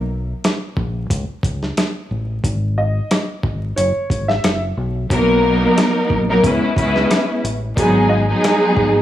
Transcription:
Already playing: fingered electric bass B1
0.44 cross-stick, snare, closed hi-hat
0.77 fingered electric bass A#1, kick
1.10 fingered electric bass C#2, kick, closed hi-hat
1.29 muted fingered electric bass stroke
1.43 fingered electric bass C#2, kick, closed hi-hat
1.63 snare
1.77 cross-stick, snare, closed hi-hat
2.11 fingered electric bass A1
2.44 fingered electric bass G#1, kick, closed hi-hat
2.78 upright piano D#5
3.11 cross-stick, snare, closed hi-hat
3.43 fingered electric bass G#1, kick
3.76 fingered electric bass F#1, upright piano C#5, closed hi-hat
3.96 muted fingered electric bass stroke
4.10 fingered electric bass G#1, kick, closed hi-hat
4.28 upright piano E5, snare
4.44 fingered electric bass F#1, cross-stick, snare, closed hi-hat
4.77 fingered electric bass B1
5.09 fingered electric bass B1, string section F#3 A#3 B3 D#4 A#4, kick, closed hi-hat
5.78 cross-stick, snare, closed hi-hat
6.10 fingered electric bass A#1, kick
6.28 string section F#3 A#3 B3 D#4 A#4
6.42 fingered electric bass C#2, string section G#3 B3 C#4 E4 B4, kick, closed hi-hat
6.62 muted fingered electric bass stroke
6.75 fingered electric bass C#2, string section G#3 B3 C#4 E4 B4, kick, closed hi-hat
6.96 snare
7.11 cross-stick, snare, closed hi-hat
7.44 fingered electric bass A1, closed hi-hat
7.76 fingered electric bass G#1, string section F#3 G#3 B3 D#4 G#4, kick, closed hi-hat
8.09 upright piano D#5
8.28 string section F#3 G#3 B3 D#4 G#4
8.44 cross-stick, snare, closed hi-hat
8.77 fingered electric bass G#1, kick

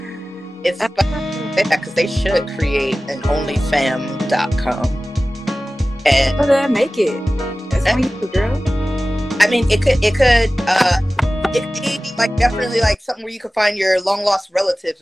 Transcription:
Already playing: tine electric piano F#3 C#4 D#4 G#4 A#4, string section A#4 F#5 C#6 D#6
1.01 tine electric piano C#3 E3 G#3 B3 D#5, tenor saxophone D#4, string section B4 G#5 C#6, kick, closed hi-hat, crash
1.32 closed hi-hat
1.53 closed hi-hat
1.65 cross-stick, snare, closed hi-hat
1.85 closed hi-hat
1.96 tine electric piano C#3 G#3 B3 E4 D#5, closed hi-hat
2.16 kick, closed hi-hat
2.29 horn section G#3 C#4 E4 G#4, closed hi-hat
2.49 closed hi-hat
2.60 tenor saxophone C#4, kick, closed hi-hat
2.80 closed hi-hat
2.92 cross-stick, snare, closed hi-hat
3.12 closed hi-hat
3.23 tine electric piano C#3 G#3 B3 E4 D#5, horn section G#3 C#4 E4 G#4, kick, closed hi-hat
3.44 closed hi-hat
3.56 tine electric piano C#3 E3 G#3 B3 D#5, tenor saxophone D#4, kick, closed hi-hat
3.87 closed hi-hat
4.08 closed hi-hat
4.19 tine electric piano C#3 G#3 B3 E4 D#5, cross-stick, snare, closed hi-hat
4.40 closed hi-hat
4.52 kick, closed hi-hat
4.72 closed hi-hat
4.84 kick, closed hi-hat
5.04 closed hi-hat
5.15 kick, closed hi-hat
5.35 closed hi-hat
5.47 tenor saxophone C#4, cross-stick, snare, closed hi-hat
5.67 closed hi-hat
5.79 kick, snare, closed hi-hat
5.99 closed hi-hat
6.11 upright bass F#1, tine electric piano F#3 C#4 D#4 G#4 A#4, tenor saxophone D#4, string section A#4 F#5 D#6, kick, closed hi-hat
6.43 closed hi-hat
6.63 closed hi-hat
6.75 cross-stick, snare, closed hi-hat
6.95 closed hi-hat
7.07 tine electric piano F#3 C#4 D#4 G#4 A#4, closed hi-hat
7.27 kick, closed hi-hat
7.38 horn section A#3 D#4 F#4 A#4, closed hi-hat
7.59 closed hi-hat
7.71 upright bass G#1, tenor saxophone C#4, kick, closed hi-hat
7.90 closed hi-hat
8.03 cross-stick, snare, closed hi-hat
8.22 closed hi-hat
8.34 upright bass F#1, tine electric piano F#3 C#4 D#4 G#4 A#4, horn section A#3 D#4 F#4 A#4, kick, closed hi-hat
8.55 closed hi-hat
8.65 upright bass F#1, tine electric piano F#3 C#4 D#4 G#4 A#4, tenor saxophone D#4, kick, closed hi-hat
8.87 closed hi-hat
8.98 closed hi-hat
9.18 closed hi-hat
9.30 tine electric piano F#3 C#4 D#4 G#4 A#4, cross-stick, snare, closed hi-hat
9.51 closed hi-hat
9.62 upright bass F#1, kick, closed hi-hat
9.82 closed hi-hat
9.95 kick, closed hi-hat
10.15 closed hi-hat
10.26 kick, closed hi-hat
10.46 closed hi-hat
10.58 tenor saxophone C#4, cross-stick, snare, closed hi-hat
10.78 closed hi-hat
10.90 upright bass F#1, kick, snare, closed hi-hat
11.10 closed hi-hat
11.22 upright bass C#2, tine electric piano C#3 E3 G#3 B3 D#5, tenor saxophone D#4, string section B4 G#5 C#6, kick, closed hi-hat
11.54 closed hi-hat
11.74 closed hi-hat
11.86 cross-stick, snare, closed hi-hat
12.06 closed hi-hat
12.17 tine electric piano C#3 G#3 B3 E4 D#5, closed hi-hat
12.38 kick, closed hi-hat
12.50 horn section G#3 C#4 E4 G#4, closed hi-hat
12.70 closed hi-hat
12.81 upright bass D#2, tenor saxophone C#4, kick, closed hi-hat

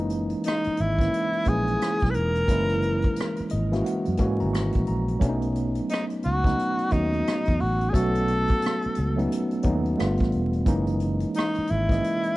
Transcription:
Already playing: fingered electric bass F#1, tine electric piano E3 G#3 A#3 C#4 D#4
0.10 closed hi-hat
0.30 closed hi-hat
0.44 tenor saxophone D#4, closed hi-hat
0.48 cross-stick
0.64 muted fingered electric bass stroke, closed hi-hat
0.77 fingered electric bass G#1, tenor saxophone E4, closed hi-hat
0.98 tine electric piano E3 G#3 A#3 C#4 E4, kick, cross-stick, closed hi-hat
1.14 closed hi-hat
1.33 closed hi-hat
1.45 fingered electric bass A#1, tine electric piano E3 G#3 A#3 C#4 E4, tenor saxophone G#4, kick, closed hi-hat
1.67 closed hi-hat
1.82 cross-stick, closed hi-hat
2.00 kick, closed hi-hat
2.04 fingered electric bass B1, cross-stick
2.11 tenor saxophone B4, closed hi-hat
2.15 fingered electric bass E1, tenor saxophone A#4
2.35 closed hi-hat
2.48 fingered electric bass F#1, tine electric piano E3 G#3 A#3 C#4 E4, kick, closed hi-hat
2.69 closed hi-hat
2.82 closed hi-hat
3.02 kick, closed hi-hat
3.16 closed hi-hat
3.21 cross-stick
3.36 muted fingered electric bass stroke, closed hi-hat
3.50 fingered electric bass G#1, tine electric piano D#5, closed hi-hat
3.72 tine electric piano E3 G#3 A#3 C#4 F#4 E5, cross-stick, closed hi-hat
3.86 tine electric piano F#5, closed hi-hat
4.05 fingered electric bass F#2, closed hi-hat
4.17 fingered electric bass G#2, tine electric piano E3 G#3 A#3 C#4 F#4 G#5, kick, closed hi-hat
4.40 fingered electric bass G#1, tine electric piano A#5, closed hi-hat
4.53 tine electric piano C#6, cross-stick, closed hi-hat
4.72 fingered electric bass A#1, kick, closed hi-hat
4.87 fingered electric bass A#1, tine electric piano A#5, closed hi-hat
5.08 closed hi-hat
5.20 fingered electric bass B1, tine electric piano F#3 A3 B3 C#4 D4, kick, closed hi-hat
5.29 tine electric piano D#4
5.42 closed hi-hat
5.56 closed hi-hat
5.75 closed hi-hat
5.89 tenor saxophone D#4, closed hi-hat
5.94 cross-stick
6.10 closed hi-hat
6.23 fingered electric bass C#2, tenor saxophone F#4, closed hi-hat
6.43 tine electric piano F#3 A3 B3 C#4 D#4, kick, closed hi-hat
6.48 cross-stick
6.59 closed hi-hat
6.79 closed hi-hat
6.90 fingered electric bass D#2, tine electric piano F#3 A3 B3 C#4 F#4, tenor saxophone D#4, kick, closed hi-hat
7.13 closed hi-hat
7.27 cross-stick, closed hi-hat
7.45 kick, closed hi-hat
7.49 fingered electric bass E2
7.60 fingered electric bass A1, tenor saxophone F#4, open hi-hat
7.81 closed hi-hat
7.90 tine electric piano F#3 A3, tenor saxophone G#4 A4, kick
7.94 fingered electric bass B1, tine electric piano B3 C#4 F#4, closed hi-hat
8.15 closed hi-hat
8.28 closed hi-hat
8.48 kick, closed hi-hat
8.62 closed hi-hat
8.66 cross-stick
8.82 muted fingered electric bass stroke, closed hi-hat
8.95 fingered electric bass C#2, closed hi-hat
9.16 tine electric piano F#3 A3 B3 C#4 D#4, closed hi-hat
9.32 closed hi-hat
9.51 closed hi-hat
9.63 fingered electric bass D#2, tine electric piano F#3 A3 B3 C#4 D#4, kick, closed hi-hat
9.86 closed hi-hat
9.97 fingered electric bass G1, tine electric piano G3 A3 B3 D4 F4, cross-stick, closed hi-hat
10.17 kick, closed hi-hat
10.22 fingered electric bass A1, cross-stick
10.32 fingered electric bass E1, closed hi-hat
10.53 closed hi-hat
10.66 fingered electric bass F#1, tine electric piano E3 G#3 A#3 C#4 D#4, kick, closed hi-hat
10.87 closed hi-hat
11.00 closed hi-hat
11.20 closed hi-hat
11.34 tenor saxophone D#4, closed hi-hat
11.39 cross-stick
11.55 muted fingered electric bass stroke, closed hi-hat
11.67 fingered electric bass G#1, tenor saxophone E4, closed hi-hat
11.89 tine electric piano E3 G#3 A#3 C#4 D#5, kick, cross-stick, closed hi-hat
12.04 closed hi-hat
12.23 closed hi-hat

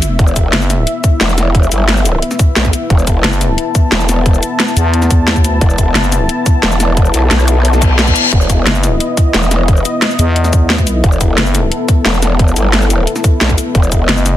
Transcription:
Already playing: fm bass E2, analog synth pad B3 E4 E5
0.02 closed hi-hat, cabasa
0.19 wobble bass E1, kick, closed hi-hat
0.28 cabasa
0.36 kick, closed hi-hat, cabasa
0.53 fm bass F#1, snare, closed hi-hat
0.61 cabasa
0.70 snare, closed hi-hat, cabasa
0.87 closed hi-hat
1.04 kick, closed hi-hat, cabasa
1.21 wobble bass E1, snare, closed hi-hat
1.29 cabasa
1.38 snare, closed hi-hat, cabasa
1.55 kick, closed hi-hat
1.63 cabasa
1.72 wobble bass G1, closed hi-hat, cabasa
1.89 snare, closed hi-hat
1.97 cabasa
2.05 closed hi-hat, cabasa
2.22 closed hi-hat
2.31 snare, cabasa
2.39 kick, closed hi-hat, cabasa
2.56 wobble bass B1, snare, closed hi-hat
2.65 kick, snare, cabasa
2.73 closed hi-hat, cabasa
2.90 wobble bass E1, analog synth pad A5, kick, closed hi-hat
2.99 cabasa
3.07 kick, closed hi-hat, cabasa
3.24 fm bass F#1, snare, closed hi-hat
3.33 cabasa
3.41 snare, closed hi-hat, cabasa
3.58 closed hi-hat
3.75 kick, closed hi-hat, cabasa
3.92 wobble bass E1, snare, closed hi-hat
4.00 cabasa
4.09 snare, closed hi-hat, cabasa
4.26 kick, closed hi-hat
4.34 cabasa
4.43 closed hi-hat, cabasa
4.60 snare, closed hi-hat
4.68 cabasa
4.77 fm bass E2, closed hi-hat, cabasa
4.94 closed hi-hat
5.02 snare, cabasa
5.11 kick, closed hi-hat, cabasa
5.28 snare, closed hi-hat
5.36 fm bass D#2, kick, snare, cabasa
5.44 closed hi-hat, cabasa
5.61 wobble bass E1, kick, closed hi-hat
5.70 cabasa
5.78 kick, closed hi-hat, cabasa
5.95 fm bass F#1, snare, closed hi-hat
6.04 cabasa
6.12 snare, closed hi-hat, cabasa
6.29 closed hi-hat
6.46 kick, closed hi-hat, cabasa
6.63 wobble bass E1, snare, closed hi-hat
6.72 cabasa
6.80 snare, closed hi-hat, cabasa
6.97 kick, closed hi-hat
7.05 cabasa
7.14 wobble bass B1, closed hi-hat, cabasa
7.31 wobble bass B1, snare, closed hi-hat
7.39 cabasa
7.48 closed hi-hat, cabasa
7.65 closed hi-hat, reverse cymbal
7.73 snare, cabasa
7.82 kick, closed hi-hat, cabasa
7.99 snare, closed hi-hat
8.07 kick, snare, cabasa
8.16 closed hi-hat, cabasa
8.33 wobble bass E1, analog synth pad D#5, kick, closed hi-hat
8.41 cabasa
8.50 kick, closed hi-hat, cabasa
8.67 fm bass F#1, snare, closed hi-hat
8.75 cabasa
8.83 snare, closed hi-hat, cabasa
9.00 closed hi-hat
9.17 kick, closed hi-hat, cabasa
9.34 wobble bass E1, snare, closed hi-hat
9.43 cabasa
9.51 snare, closed hi-hat, cabasa
9.68 kick, closed hi-hat
9.77 cabasa
9.85 closed hi-hat, cabasa
10.02 snare, closed hi-hat
10.11 cabasa
10.19 fm bass E2, closed hi-hat, cabasa
10.36 closed hi-hat
10.44 snare, cabasa
10.53 kick, closed hi-hat, cabasa
10.70 snare, closed hi-hat
10.78 kick, snare, cabasa
10.87 closed hi-hat, cabasa
11.04 wobble bass E1, analog synth pad A4, kick, closed hi-hat
11.12 cabasa
11.21 kick, closed hi-hat, cabasa
11.38 fm bass F#1, snare, closed hi-hat
11.46 cabasa
11.55 snare, closed hi-hat, cabasa
11.72 closed hi-hat
11.88 kick, closed hi-hat, cabasa
12.05 wobble bass E1, snare, closed hi-hat
12.14 cabasa
12.22 snare, closed hi-hat, cabasa
12.39 kick, closed hi-hat
12.48 cabasa
12.56 wobble bass G1, closed hi-hat, cabasa
12.73 snare, closed hi-hat
12.82 cabasa
12.90 closed hi-hat, cabasa
13.07 closed hi-hat
13.16 snare, cabasa
13.24 kick, closed hi-hat, cabasa
13.41 wobble bass B1, snare, closed hi-hat
13.50 kick, snare, cabasa
13.58 closed hi-hat, cabasa
13.75 wobble bass E1, analog synth pad D#5, kick, closed hi-hat
13.83 cabasa
13.92 kick, closed hi-hat, cabasa
14.09 fm bass F#1, snare, closed hi-hat
14.17 cabasa
14.26 snare, closed hi-hat, cabasa

